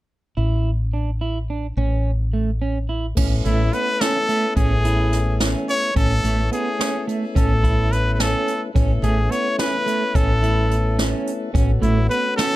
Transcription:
0.37 A1 E4
0.93 D4
1.21 E4
1.50 D4
1.77 A1 C#4
2.33 A3
2.62 C#4
2.89 E4
3.15 A1 A3 B3 C#4 E4, kick, crash
3.45 A1 A3 E4, closed hi-hat
3.73 B3 B4, closed hi-hat
4.01 C#4 A4, snare, closed hi-hat
4.29 A3, closed hi-hat
4.56 A1 C#4 G#4, kick, closed hi-hat
4.85 E4, closed hi-hat
5.13 snare, closed hi-hat
5.40 C#4, snare, closed hi-hat
5.69 C#5, closed hi-hat
5.94 A1 A3 B3 C#4 E4 A4, kick, closed hi-hat
6.24 A1 A3, closed hi-hat
6.52 B3 G#4, closed hi-hat
6.79 C#4, snare, closed hi-hat
7.07 A3, closed hi-hat
7.35 A1 C#4 A4, kick, closed hi-hat
7.63 E4, kick, closed hi-hat
7.92 B4, closed hi-hat
8.13 B4
8.20 C#4 A4, snare, closed hi-hat
8.48 closed hi-hat
8.74 A1 A3 B3 C#4, kick, closed hi-hat
8.78 E4
9.02 A1 A3 G#4, closed hi-hat
9.31 B3 C#5, closed hi-hat
9.59 C#4 B4, snare, closed hi-hat
9.86 A3, closed hi-hat
10.15 A1 C#4 A4, kick, closed hi-hat
10.42 E4, closed hi-hat
10.71 closed hi-hat
10.99 C#4, snare, closed hi-hat
11.27 closed hi-hat
11.53 A1 A3 B3 C#4 F#4, kick, closed hi-hat
11.82 A1 A3 E4, closed hi-hat
12.10 B3 B4, closed hi-hat
12.36 C#4 A4, snare, closed hi-hat

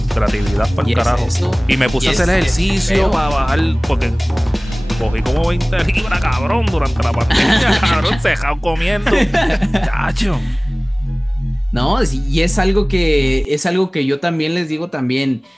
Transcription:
Already playing: F1
0.11 kick, closed hi-hat, mid tom
0.28 snare, closed hi-hat
0.39 mid tom
0.46 kick, closed hi-hat
0.56 mid tom
0.64 F2, closed hi-hat
0.81 mid tom
1.00 kick, closed hi-hat, mid tom
1.17 closed hi-hat
1.28 mid tom
1.35 closed hi-hat
1.45 mid tom
1.53 kick, closed hi-hat
1.71 snare, closed hi-hat, mid tom
1.88 D#1, closed hi-hat, mid tom
2.06 snare, closed hi-hat
2.16 kick, mid tom
2.34 mid tom
2.41 D#1, kick, closed hi-hat
2.53 mid tom
2.59 closed hi-hat
2.70 mid tom
2.77 closed hi-hat
2.95 kick, closed hi-hat, mid tom
3.12 snare, closed hi-hat, mid tom
3.30 kick, closed hi-hat
3.40 mid tom
3.48 D#2, closed hi-hat
3.59 mid tom
3.84 kick, closed hi-hat, mid tom
4.01 closed hi-hat, mid tom
4.20 closed hi-hat
4.30 mid tom
4.37 kick, closed hi-hat
4.46 mid tom
4.54 D#1, snare, closed hi-hat
4.72 closed hi-hat, mid tom
4.90 snare, closed hi-hat, mid tom
5.01 kick
5.18 mid tom
5.26 D#1, kick, closed hi-hat
5.36 mid tom
5.44 closed hi-hat
5.61 closed hi-hat, mid tom
5.79 kick, closed hi-hat, mid tom
5.97 snare, closed hi-hat
6.07 mid tom
6.14 kick, closed hi-hat
6.25 mid tom
6.32 D#2, closed hi-hat
6.50 mid tom
6.67 kick, closed hi-hat, mid tom
6.85 closed hi-hat
6.96 mid tom
7.02 closed hi-hat
7.14 mid tom
7.21 kick, closed hi-hat
7.38 A#1, snare, closed hi-hat, mid tom
7.56 closed hi-hat, mid tom
7.74 C#2, snare, closed hi-hat
7.85 mid tom
7.93 closed hi-hat
8.02 mid tom
8.10 F1

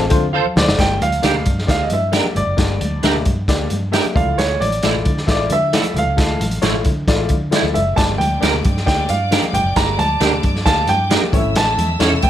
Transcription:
0.10 D3 A3 C4 D4 F4 C5, kick, closed hi-hat, high conga
0.33 F4 A4 C5 F5
0.45 high conga
0.56 D2 E4 C5 D5, snare, muted conga, high conga, low conga
0.68 F#1, snare
0.77 G1 G2 A#3 D4 G4 D5 G5, kick, snare, closed hi-hat
1.01 D2 F5, closed hi-hat, high conga
1.12 closed hi-hat
1.22 D2 A#3 D4 G4 A#4 D5, snare, closed hi-hat
1.34 low conga
1.46 G2, kick, closed hi-hat, muted conga, high conga, low conga
1.59 snare
1.67 D2 A#3 D4 G4 D5 F5, kick, snare, closed hi-hat, muted conga
1.83 D#5
1.90 G2 E5, closed hi-hat, muted conga, high conga
2.12 A#3 D4 G4 A#4 D5, snare, closed hi-hat, muted conga
2.24 high conga
2.36 G1 D5, closed hi-hat, high conga, low conga
2.47 F#1
2.57 G1 G2 A#3 D4 G4 D5, kick, snare, closed hi-hat, muted conga
2.81 D2, closed hi-hat, muted conga, high conga
3.03 D2 A#3 D4 G4 A#4 E5, snare, closed hi-hat
3.15 low conga
3.25 G2, kick, closed hi-hat, high conga, low conga
3.48 D2 A#3 D4 G4 D5, kick, snare, closed hi-hat, muted conga
3.70 G2, closed hi-hat, high conga
3.92 A#3 D4 G4 A#4 E5, snare, closed hi-hat, muted conga
4.04 closed hi-hat, high conga
4.15 D2 D3 A3 E4 F4 D5 F5, kick, closed hi-hat, high conga, low conga
4.27 C#2
4.37 D2 C#5, snare, closed hi-hat, muted conga
4.60 A1 D5, closed hi-hat, high conga
4.72 closed hi-hat
4.83 A1 F3 A3 E4 F4 D5, snare, closed hi-hat, muted conga
4.94 low conga
5.05 D3, kick, closed hi-hat, muted conga, high conga, low conga
5.18 snare
5.27 A1 A3 E4 F4 D5 E5, kick, snare, closed hi-hat, muted conga
5.50 D3 E5, closed hi-hat, high conga
5.72 F3 A3 E4 F4 D5, snare, closed hi-hat, muted conga
5.83 closed hi-hat, high conga
5.94 D2 D3 F5, closed hi-hat, muted conga, high conga, low conga
6.06 C#2
6.16 D2 A3 E4 F4 A4, kick, snare, closed hi-hat, muted conga
6.39 A1, closed hi-hat, muted conga, high conga
6.51 closed hi-hat
6.61 A1 F3 A3 E4 F4 C#5, snare, closed hi-hat
6.72 low conga
6.84 D3, kick, closed hi-hat, high conga, low conga
7.07 A1 A3 E4 F4 D5, kick, snare, closed hi-hat, muted conga
7.29 D3, kick, closed hi-hat, muted conga, high conga
7.51 F3 A3 E4 F4 D5, snare, closed hi-hat
7.63 D2, high conga
7.74 F#1 E5, closed hi-hat, muted conga, high conga, low conga
7.96 G1 G2 A#3 D4 G4 D5 A5 D6, kick, snare, closed hi-hat
8.18 D2 G5, closed hi-hat, muted conga, high conga
8.40 D2 A#3 D4 G4 A#4 D5, snare, closed hi-hat, muted conga
8.52 low conga
8.64 G2, kick, closed hi-hat, muted conga, high conga, low conga
8.77 snare
8.86 D2 A#3 D4 G4 D5 G5, kick, snare, closed hi-hat, muted conga
9.09 G2 F5, closed hi-hat, high conga
9.31 A#3 D4 G4 A#4, snare, closed hi-hat
9.42 closed hi-hat, high conga
9.53 G1 G5, closed hi-hat, muted conga, high conga, low conga
9.64 F#1
9.76 G1 G2 A#3 D4 G4 D5 A#5, kick, snare, closed hi-hat
9.98 D2 A5, closed hi-hat, high conga
10.20 D2 A#3 D4 G4 A#4 D5, snare, closed hi-hat
10.32 low conga
10.43 G2, kick, closed hi-hat, muted conga, high conga, low conga
10.56 snare
10.65 D2 A#3 D4 G4 F5 A5, kick, snare, closed hi-hat
10.87 G2 G5, closed hi-hat, high conga
11.10 A#3 D4 G4 A#4 D5, snare, closed hi-hat, muted conga
11.22 high conga
11.32 A1 A2 A3 C#4 E4 C#5 E5 E6, kick, closed hi-hat, muted conga, high conga, low conga
11.45 G#1
11.55 A1 A5, snare, closed hi-hat
11.77 E2, closed hi-hat, muted conga, high conga
11.99 E2 A3 C#4 E4 A4 C#5, snare, closed hi-hat, muted conga
12.12 low conga
12.22 A2 G5, kick, closed hi-hat, high conga, low conga

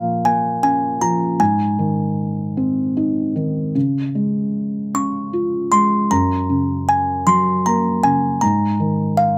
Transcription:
Already playing: A#2 F3 F5
0.25 A#3 G#5
0.63 C#4 G#5
1.01 F3 A#5
1.40 G#2 G#5
1.79 D#3
2.57 C4
2.97 D#4
3.36 D#3
3.75 C#3
4.15 G#3
4.94 C#4 C#6
5.33 F4
5.72 G#3 C6
6.11 F#2 A#5
6.49 C#3
6.89 G#5
7.27 F#3 C6
7.66 A#3 A#5
8.03 C#3 G#5
8.41 G#2 A#5
8.80 D#3
9.17 F5

